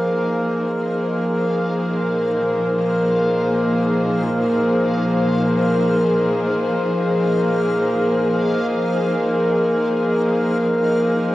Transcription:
Already playing: F3 A#3 D#4 G#4 C5 F5 F6
1.92 A#2

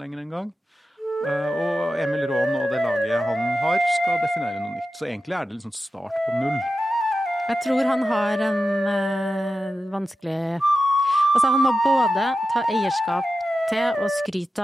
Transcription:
0.99 A4
1.24 C#5
1.44 D5
2.01 C#5
2.29 C#5
2.44 D5
2.57 C#5 D5
2.74 E5
2.85 D5
2.96 C#5
3.08 D5
3.21 E5
3.36 F5
6.09 E5
6.41 F5
6.62 G5
6.78 A5
6.91 A#5
7.01 A5
7.12 G5
7.26 F5
7.65 E5
7.73 F5
7.79 E5
7.98 D5
10.61 D6
10.76 C#6
11.14 D6
11.68 A#5
12.07 A5
12.25 G5
12.38 A5
12.50 A#5
12.62 A#5
12.73 A5
12.85 G5 A5
12.91 G5
12.96 A5
13.09 G5
13.24 F5
13.39 F5
13.50 E5
13.95 D5

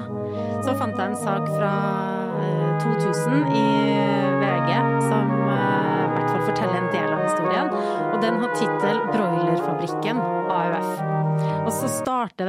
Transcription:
0.08 G#2 G#3 D#5
0.36 A#3
0.63 C#4
0.92 B3
1.19 D#3 A#3 D#5
1.27 C#5
1.34 D#5
1.48 G3
1.75 A#3
2.31 D#3 G#3 B4
2.59 G#4
2.85 E3 G#3 B4
3.14 D#3 B4
3.40 C#3 C#4 A#4
3.94 C#4 G#4
4.22 C#5
4.48 A#3 A#4 D#5
4.76 A#4
5.02 A#3 G4
5.29 G4 C#5
5.56 B2 D#3 G#4 B4
5.82 A#4
6.09 G#4 B4
6.37 B4
6.63 F#3 A#4 C#5
6.90 G#3 D#4
7.16 F#3 D#5
7.43 F#3 F#4 C#5
7.70 G#3 F4 B4
7.98 D#3
8.26 F3
8.52 D#3 G#4
8.79 D3 A#4
9.07 D3 F4
9.34 F3
9.60 D3 G#4
9.88 D#3 F#4 A#4
10.15 F3 F4
10.42 F#3 D#4
10.70 F#3
10.97 D#3 G3 D#4 G4
11.24 A#4
11.52 G2
11.79 A#2 C#5

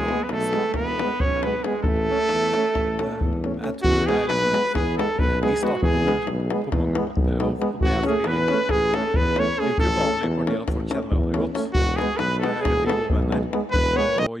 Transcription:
Already playing: E1 G#3 G#4
0.08 G#3 B3, davul high
0.18 davul high
0.23 B3 B4
0.29 B1 A3 A4, davul high
0.53 G#3 B3, davul high
0.64 davul high
0.74 E1 B4, davul high, davul low
0.78 B3
0.87 davul high
0.99 G#3 B3, davul high
1.10 davul high
1.20 B1 C#5, davul low
1.25 C#4
1.32 davul high
1.43 G#3 B3 B4, davul high
1.54 davul high
1.64 G#3 B3 G#4, davul high
1.75 davul high
1.83 A1 A3 A4, davul low
1.96 davul high
2.09 A3 C#4
2.20 davul high
2.29 E2, davul high
2.42 davul high
2.54 A3 C#4, davul high
2.65 davul high
2.75 A1, davul high, davul low
2.88 davul high
2.99 A3 C#4, davul high
3.11 davul high
3.21 E2, davul low
3.33 davul high
3.43 A3 C#4, davul high
3.54 davul high
3.61 A3 C#4, davul high
3.74 davul high
3.83 E2 F#4, davul low
3.97 davul high
4.06 G#3 B3 G#4, davul high
4.28 B1 B4, davul high
4.42 davul high
4.51 G#3 B3, davul high
4.65 davul high
4.74 E2 G#4, davul high, davul low
4.97 G#3 B3 A4, davul high
5.09 davul high
5.18 B1 B4, davul low
5.31 davul high
5.42 G#3 B3 G#4, davul high
5.62 G#3 B3 F#4, davul high
5.67 F#4
5.82 E2 G#4, davul low
5.88 G#4
5.96 davul high
6.06 G#3 B3, davul high
6.27 B1, davul high
6.40 davul high
6.50 G#3 B3, davul high
6.62 davul high
6.72 E2, davul high, davul low
6.95 G#3 B3, davul high
7.07 davul high
7.17 B1, davul low
7.29 davul high
7.39 G#3 B3, davul high
7.60 G#3 B3, davul high
7.81 A1 F#4, davul low
7.92 davul high
8.03 C#4 G#4, davul high
8.08 A3
8.24 E2 B4, davul high
8.48 A3 C#4, davul high
8.59 davul high
8.69 A1 G#4, davul high, davul low
8.94 A3 C#4 A4, davul high
9.03 davul high
9.14 E2 B4, davul low
9.20 B4
9.25 davul high
9.36 A3 C#4 C#5, davul high
9.58 A3 C#4 G#4
9.78 A1 A4, davul low
10.01 A3 C#4, davul high
10.12 davul high
10.23 E2, davul high
10.35 davul high
10.47 A3 C#4, davul high
10.57 davul high
10.68 A1, davul high, davul low
10.80 davul high
10.91 A3 C#4, davul high
11.03 davul high
11.12 E2, davul low
11.23 davul high
11.34 A3 C#4, davul high
11.44 davul high
11.54 A3 C#4, davul high
11.65 davul high
11.73 E1 F#4, davul low
11.87 davul high
11.96 B3 G#4, davul high
12.01 G#3
12.17 B1 B4, davul high
12.39 B3 A4
12.43 G#3, davul high
12.54 davul high
12.61 E1 G#4, davul high, davul low
12.86 G#3 B3 A4, davul high
13.01 davul high
13.09 B1, davul low
13.22 davul high
13.29 G#3 B3, davul high
13.51 G#3 B3, davul high
13.71 E1 B4, davul low
13.86 davul high
13.95 G#3 B3 C#5
14.16 B1 D#5, davul high

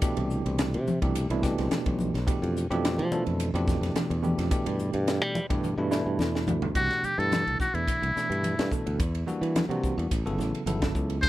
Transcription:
0.02 B2 E3 A3 D4 G4, kick, hi-hat pedal, ride, muted conga
0.17 C2, ride
0.30 hi-hat pedal, muted conga
0.46 C2, ride
0.58 snare, hi-hat pedal, ride
0.74 C3, ride
0.87 hi-hat pedal, high conga
1.02 C2 B2 E3 A3 D4 G4, kick, ride
1.15 hi-hat pedal, ride
1.30 C2 B2 E3 A3 D4 E4, ride
1.43 B2 E3 A3 D4 G4, kick, snare, hi-hat pedal
1.58 C2, snare, ride
1.71 snare, hi-hat pedal, ride, high conga
1.86 B1, kick, ride
1.99 hi-hat pedal, muted conga, high conga
2.14 B1, snare, ride
2.26 B2 E3 A3 D4 G4, muted fingered electric bass stroke, kick, hi-hat pedal, ride
2.42 F2, ride
2.57 hi-hat pedal
2.70 F2 B2 E3 A3 D4 G4, ride
2.85 snare, hi-hat pedal, ride
2.98 F3, ride
3.11 B2 E3 A3 D4 A4, hi-hat pedal, high conga
3.26 F2, ride
3.40 hi-hat pedal, ride, muted conga
3.54 F2 B2 E3 A3 D4 G4, ride
3.68 kick, snare, hi-hat pedal
3.81 F2, snare, ride
3.95 muted fingered electric bass stroke, snare, hi-hat pedal, ride, high conga
4.10 E2, ride
4.23 B2 E3 A3 D4 G4, hi-hat pedal, muted conga, high conga
4.38 F2, snare, ride
4.51 B2 E3 A3 D4 G4, muted fingered electric bass stroke, kick, hi-hat pedal, ride
4.66 G2, ride
4.79 hi-hat pedal, muted conga, low conga
4.93 G2, ride
5.08 snare, hi-hat pedal, ride
5.22 G3, ride
5.35 hi-hat pedal, high conga
5.50 G2 B2 E3 A3 D4 G4, kick, ride
5.63 hi-hat pedal, high tom, muted conga
5.78 G2 B2 E3 A3 D4 E4
5.91 B2 E3 A3 D4 E4, snare, hi-hat pedal
6.06 G2
6.19 E2, snare, hi-hat pedal, high conga
6.35 snare
6.47 D2, floor tom, hi-hat pedal, muted conga, high conga
6.62 floor tom
6.75 C2 B2 E3 A3 D4 F#4 G4, kick, hi-hat pedal, ride
6.90 snare, ride
7.03 G4, muted fingered electric bass stroke, hi-hat pedal, muted conga, high conga
7.18 G2 B2 E3 A3 D4 E4 A4, ride
7.32 snare, hi-hat pedal, ride, high conga
7.47 C2, ride
7.60 F#4, muted fingered electric bass stroke, kick, snare, hi-hat pedal
7.74 E2 B2 E3 A3 D4 E4, ride
7.87 kick, hi-hat pedal, ride, muted conga
8.02 C2, ride
8.16 B2 E3 A3 D4 E4, muted fingered electric bass stroke, snare, hi-hat pedal
8.30 G2, ride
8.43 hi-hat pedal, ride, high conga
8.59 G2, snare, ride
8.71 B2 E3 A3 D4 A4, kick, hi-hat pedal, muted conga
8.86 D2, ride
8.99 E2, kick, hi-hat pedal, ride, muted conga
9.15 ride
9.27 E3 G3 A#3 D4 F#4, hi-hat pedal, muted conga, high conga
9.41 E3, ride
9.56 snare, hi-hat pedal, ride, high conga
9.69 C3 E3 G3 A#3 D4 F#4, ride
9.84 kick, hi-hat pedal
9.98 E2, ride
10.11 A1, kick, hi-hat pedal, ride, muted conga
10.25 G1 C#3 F#3 B3 E4 A4, ride
10.38 A1, snare, hi-hat pedal, high conga
10.55 ride
10.66 G1 C#3 F#3 B3 E4 A4, hi-hat pedal, ride, high conga
10.82 kick, snare, ride
10.95 C#2, kick, hi-hat pedal, muted conga
11.10 ride
11.22 D2 D3 G3 C4 F4 A4 C5, kick, hi-hat pedal, ride, muted conga

